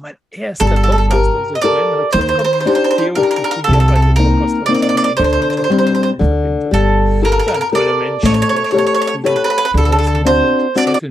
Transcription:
0.60 upright bass G1, nylon-string guitar G3, mandolin A4
0.67 mandolin A4
0.76 mandolin A4
0.84 mandolin A4
0.92 mandolin A4
0.98 mandolin A4
1.11 nylon-string guitar G4 A#4, mandolin A#4
1.55 mandolin D#5
1.62 nylon-string guitar G4 A4 A#4, mandolin D5
2.13 upright bass D#2, nylon-string guitar D#3, mandolin C5
2.21 mandolin C5
2.29 mandolin C5
2.39 mandolin C5
2.45 mandolin C5
2.53 mandolin C5
2.60 mandolin C5
2.65 nylon-string guitar D4 D#4 G4, mandolin C5
2.75 mandolin C5
2.84 mandolin C5
2.91 mandolin C5
2.98 mandolin C5
3.15 nylon-string guitar D4 D#4 G4, mandolin A#4
3.23 mandolin A#4
3.31 mandolin A#4
3.36 mandolin A#4
3.44 mandolin A#4
3.51 mandolin A#4
3.64 nylon-string guitar C3, mandolin A4
3.69 upright bass C2
3.73 mandolin A4
3.80 mandolin A4
3.88 mandolin A4
3.96 mandolin A4
4.02 mandolin A4
4.16 nylon-string guitar A#3 C4 D#4, mandolin A#4
4.66 nylon-string guitar A#3 C4 D#4, mandolin D5
4.75 mandolin D5
4.82 mandolin D5
4.89 mandolin D5
4.97 mandolin D5
5.04 mandolin D5
5.17 upright bass D2, nylon-string guitar D3, mandolin C5
5.24 mandolin C5
5.33 mandolin C5
5.42 mandolin C5
5.50 mandolin C5
5.57 mandolin C5
5.64 mandolin C5
5.70 nylon-string guitar G3 C4 D4, mandolin C5
5.78 mandolin C5
5.87 mandolin C5
5.95 mandolin C5
6.03 mandolin C5
6.19 upright bass D2, nylon-string guitar D3
6.71 upright bass G1, nylon-string guitar G3, mandolin A4
7.22 nylon-string guitar G4 A4 A#4, mandolin A#4
7.32 mandolin A#4
7.39 mandolin A#4
7.48 mandolin A#4
7.54 mandolin A#4
7.61 mandolin A#4
7.72 nylon-string guitar G4 A4 A#4, mandolin D5
8.23 upright bass A1, nylon-string guitar A3, mandolin C#5
8.34 mandolin C#5
8.42 mandolin C#5
8.49 mandolin C#5
8.56 mandolin C#5
8.64 mandolin C#5
8.71 nylon-string guitar G4 A4 C#5, mandolin C#5
8.78 mandolin C#5
8.87 mandolin C#5
8.95 mandolin C#5
9.02 mandolin C#5
9.07 mandolin C#5
9.24 nylon-string guitar G4 A4 C#5, mandolin B4
9.36 mandolin B4
9.44 mandolin B4
9.50 mandolin B4
9.58 mandolin B4
9.65 mandolin B4
9.74 upright bass D2, nylon-string guitar D3, mandolin A4
9.85 mandolin A4
9.92 mandolin A4
9.99 mandolin A4
10.07 mandolin A4
10.15 mandolin A4
10.25 nylon-string guitar C4 D4 F#4, mandolin C5
10.75 nylon-string guitar C4 D4 F#4, mandolin D5
10.87 mandolin D5
10.94 mandolin D5

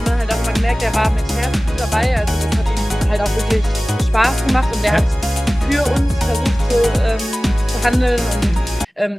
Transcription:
Already playing: ambient pad D#5 G#5, synth bell B5
0.06 ambient pad F4, string machine G#5 G#6, kick, closed hi-hat, shaker
0.20 shaker
0.31 fm bass A#1, upright piano A#2 C#4 G#4 A#4 F5, closed hi-hat, open hi-hat
0.44 closed hi-hat, shaker
0.51 ambient pad C#5, kick, closed hi-hat
0.55 snare, closed hi-hat, shaker
0.69 fm bass A#1, upright piano A#2 C#4 G#4 A#4 D#5, synth bell A#5, closed hi-hat, shaker
0.80 closed hi-hat, open hi-hat
0.93 fm bass C#2, upright piano C#3 C#4 G#4 B4 F5, synth bell G#5, snare, closed hi-hat, shaker
1.05 kick, closed hi-hat, shaker
1.18 closed hi-hat, shaker
1.29 fm bass C#2, upright piano C#3 C#4 G#4 B4 F5, closed hi-hat, open hi-hat
1.43 snare, closed hi-hat, shaker
1.54 kick, snare, closed hi-hat, shaker
1.67 fm bass C#2, upright piano D#3 C#4 G#4 B4 D#5, snare, shaker
1.78 ambient pad F#4, closed hi-hat, open hi-hat
1.92 fm bass D#2, upright piano D#3 D#4 A#4 C#5 F#5, closed hi-hat, shaker
2.03 kick, closed hi-hat, shaker
2.16 kick, closed hi-hat, shaker
2.23 ambient pad D#5
2.27 fm bass D#2, upright piano D#3 D#4 A#4 C#5 F#5, synth bell G#5, closed hi-hat, open hi-hat
2.41 synth bell G#5, closed hi-hat, shaker
2.52 kick, snare, closed hi-hat, open hi-hat, shaker
2.66 fm bass G#1, upright piano G#3 D#4 G#4 B4 F5, synth bell A#5, snare, shaker
2.77 synth bell A#5, snare, closed hi-hat, open hi-hat
2.90 fm bass G#1, upright piano G#3 D#4 G#4 B4 F#5, snare, closed hi-hat, shaker
3.01 kick, closed hi-hat, shaker
3.15 shaker
3.26 fm bass G#1, upright piano G#3 D#4 G#4 B4 F#5, closed hi-hat, open hi-hat
3.33 ambient pad G#5
3.39 snare, closed hi-hat, shaker
3.50 kick, snare, closed hi-hat, shaker
3.64 fm bass G#1, upright piano G#3 D#4 G#4 B4 F5, snare, shaker
3.75 closed hi-hat, open hi-hat
3.88 fm bass G#2, upright piano D#4 G#4 B4 F#5, snare, closed hi-hat, shaker
4.00 ambient pad F4, kick, closed hi-hat, shaker
4.14 shaker
4.24 fm bass A#1, upright piano A#2 C#4 G#4 A#4 F5, closed hi-hat, open hi-hat
4.38 closed hi-hat, shaker
4.44 ambient pad C#5
4.49 kick, snare, closed hi-hat, shaker
4.62 fm bass A#1, upright piano A#2 C#4 G#4 A#4 D#5, synth bell A#5, closed hi-hat, shaker
4.73 closed hi-hat, open hi-hat
4.87 fm bass C#2, upright piano C#3 C#4 G#4 B4 F5, synth bell G#5, snare, closed hi-hat, shaker
4.98 kick, closed hi-hat, shaker
5.12 closed hi-hat, shaker
5.23 fm bass C#2, upright piano C#3 C#4 G#4 B4 F5, synth bell F5, closed hi-hat, open hi-hat
5.36 synth bell F5, snare, closed hi-hat, shaker
5.47 kick, snare, closed hi-hat, shaker
5.61 fm bass C#2, upright piano D#3 C#4 G#4 B4 D#5, snare, shaker
5.72 ambient pad F#4, closed hi-hat, open hi-hat
5.85 fm bass D#2, upright piano D#3 D#4 A#4 C#5 F#5, closed hi-hat, shaker
5.91 ambient pad A#5
5.96 kick, closed hi-hat, shaker
6.10 kick, closed hi-hat, shaker
6.17 ambient pad D#5
6.21 fm bass D#2, upright piano D#3 D#4 A#4 C#5 F#5, synth bell A#5, closed hi-hat, open hi-hat
6.35 synth bell A#5, closed hi-hat, shaker
6.46 kick, snare, closed hi-hat, open hi-hat, shaker
6.59 fm bass G#1, upright piano G#3 D#4 G#4 B4 F5, snare, shaker
6.70 snare, closed hi-hat, open hi-hat
6.84 fm bass G#1, upright piano G#3 D#4 G#4 B4 F#5, snare, closed hi-hat, shaker
6.95 kick, closed hi-hat, shaker
7.09 shaker
7.19 closed hi-hat, open hi-hat
7.26 ambient pad G#5
7.33 synth bell B5, snare, closed hi-hat, shaker
7.44 fm bass G#1, upright piano G#3 D#4 G#4 B4 F#5, kick, snare, closed hi-hat, shaker
7.58 snare, shaker
7.69 closed hi-hat, open hi-hat
7.82 snare, closed hi-hat, shaker
7.93 ambient pad F4, kick, closed hi-hat, shaker
8.07 shaker
8.15 fm bass A#1, upright piano A#2 C#4 G#4 A#4 F5, ambient pad C#5, closed hi-hat, open hi-hat
8.31 closed hi-hat, shaker
8.42 kick, snare, closed hi-hat, shaker
8.56 fm bass A#1, upright piano A#2 C#4 G#4 A#4 D#5, synth bell A#5, closed hi-hat, shaker
8.67 closed hi-hat, open hi-hat
8.80 fm bass C#2, upright piano C#3 C#4 G#4 B4 F5, synth bell G#5, snare, closed hi-hat, shaker

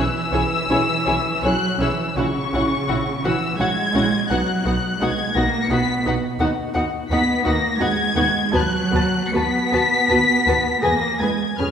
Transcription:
Already playing: cello section E3, violin section E6
0.32 double bass section B1, viola section C#4 E4, violin section G#4 C#5
0.69 double bass section B1, viola section C#4 E4, violin section G#4 C#5
1.07 double bass section B1, viola section C#4 E4, violin section G#4 C#5
1.44 double bass section B1, cello section F#3, viola section C#4 E4, violin section G#4 C#5 F#6
1.79 double bass section B1, cello section E3, viola section C#4 E4, violin section G#4 C#5 E6
2.17 double bass section A#1, cello section C#3, viola section C#4 E4, violin section F#4 F#5 C#6
2.54 double bass section A#1, viola section C#4 E4, violin section F#4 F#5
2.89 double bass section A#1, viola section C#4 E4, violin section F#4 F#5
3.24 double bass section A#1, cello section E3, viola section C#4 E4, violin section F#4 F#5 E6
3.59 double bass section A#1, cello section G#3, viola section C#4 E4, violin section F#4 F#5 G#6
3.94 double bass section A#1, viola section C#4 E4, violin section F#4 F#5
4.29 double bass section B1, cello section F#3, viola section B3 D#4, violin section F#4 F#5 F#6
4.65 double bass section B1, viola section B3 D#4, violin section F#4 F#5
5.01 double bass section B1, cello section G#3, viola section B3 D#4, violin section F#4 F#5 G#6
5.35 double bass section B1, cello section A#3, viola section B3 D#4, violin section F#4 F#5 A#6
5.64 violin section C#7
5.70 double bass section B1, cello section B3, viola section B3 D#4, violin section F#4 F#5 B6
6.05 double bass section B1, viola section B3 D#4, violin section F#4 F#5
6.40 double bass section D#2, viola section B3 D#4, violin section F#4 F#5
6.75 double bass section D#2, viola section B3 D#4, violin section F#4 F#5
7.10 double bass section D#2, cello section B3, viola section B3 D#4, violin section F#4 F#5 B6
7.45 double bass section D#2, cello section A#3, viola section B3 D#4, violin section F#4 F#5 A#6
7.80 double bass section D#2, cello section G#3, viola section B3 D#4, violin section F#4 F#5 G#6
8.16 double bass section D#2, viola section B3 D#4, violin section F#4 F#5
8.53 double bass section D#2, cello section F#3, viola section B3 F#4, violin section B4 A5 F#6
8.91 double bass section D#2, viola section B3 F#4, violin section B4 A5
9.28 violin section C#7
9.33 double bass section D#2, viola section B3 F#4, cello section B3, violin section B4 A5 B6
9.72 double bass section D#2, viola section B3 F#4, violin section B4 A5
10.10 double bass section D#2, viola section B3 F#4, violin section B4 A5
10.47 double bass section D#2, viola section B3 F#4, violin section B4 A5
10.83 double bass section E2, cello section A#3, viola section B3 G#4, violin section B4 G#5 A#6
11.20 double bass section E2, cello section G#3, viola section B3 G#4, violin section B4 G#5 G#6
11.58 double bass section F2, cello section F3, viola section C#4 G#4, violin section B4 G#5 F6

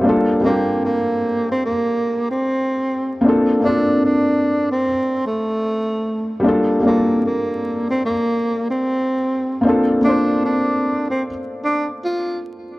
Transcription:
Already playing: felt piano C5 F5
0.01 felt piano G3 A#3 D4
0.07 felt piano F4 A4
0.41 felt piano G3 A#3, tenor saxophone A#3
0.45 felt piano D4 F4 G4
0.85 tenor saxophone A#3
1.51 tenor saxophone C4
1.65 tenor saxophone A#3
2.31 tenor saxophone C4
3.21 felt piano A#3 C4 D4
3.27 felt piano F4 A4
3.60 felt piano A#3 C4 D4
3.65 tenor saxophone D4, felt piano F4 A4
4.05 tenor saxophone D4
4.72 tenor saxophone C4
5.26 tenor saxophone A3
6.40 felt piano G3 A#3
6.44 felt piano D4 F4
6.48 felt piano A4
6.80 felt piano G3 A#3
6.85 tenor saxophone A#3, felt piano D4 F4 A4
7.25 tenor saxophone A#3
7.90 tenor saxophone C4
8.06 tenor saxophone A#3
8.70 tenor saxophone C4
9.61 felt piano A#3 C4 D4
9.67 felt piano F4 A4
10.01 felt piano A#3 C4, tenor saxophone D4
10.05 felt piano D4 F4 C5
10.45 tenor saxophone D4
11.10 tenor saxophone C4
11.65 tenor saxophone D4
12.05 tenor saxophone F4

